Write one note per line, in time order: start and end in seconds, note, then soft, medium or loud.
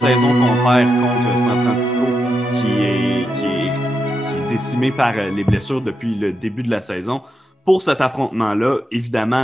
0.00 3.25 B2 soft
0.00 3.25 B3 soft
0.00 3.25 F#4 soft
0.00 0.45 B5 medium
0.46 0.72 A5 medium
0.73 1.48 G#5 medium
1.49 1.75 F#5 soft
1.75 2.25 E5 soft
2.26 3.26 D5 medium
3.29 8.18 C#3 soft
3.29 8.22 G#3 soft
3.29 8.22 E4 soft
3.29 4.04 E5 medium
4.06 4.32 F#5 soft
4.31 4.83 G#5 medium
4.84 5.60 C#6 medium
5.59 5.85 A5 medium
5.86 6.62 G#5 medium
6.63 6.88 F#5 soft
6.88 7.38 E5 medium
7.41 8.40 C#5 soft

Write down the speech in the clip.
saison qu'on perd contre San Francisco, qui est, qui est, décimé par euh, les blessures depuis le début de la saison. Pour cet affrontement-là, évidemment,